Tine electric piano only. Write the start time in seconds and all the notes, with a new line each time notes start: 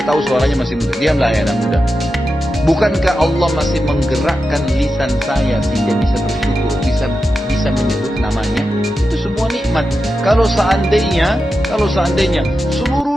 Already playing: G#3 C#4 F#4 A#4
1.33 A#3 C#4 G#4 C5
1.59 A#3 C#4 G#4
1.63 C5
2.25 F3 C#4 D#4
2.30 C#5
3.47 F3 C#4 D#4 A#4
3.85 F3 C#4 D#4
3.90 C5
5.61 G#3 C#4 F#4 A#4
5.87 G#3 C#4 F#4
5.91 A#4
6.53 G#3 C#4 F#4
6.58 A#4
7.76 G#3 C#4 F#4 G#4
8.15 G#3 C#4 F#4 A#4
8.42 G#3 C#4 F#4 A#4
9.90 A#3 C#4 G#4 C5
10.16 A#3 C#4 G#4
10.20 C5
10.82 F3 C#4 D#4
10.87 C#5
12.04 F3 C#4 D#4 A#4
12.43 F3 C#4 D#4
12.47 C5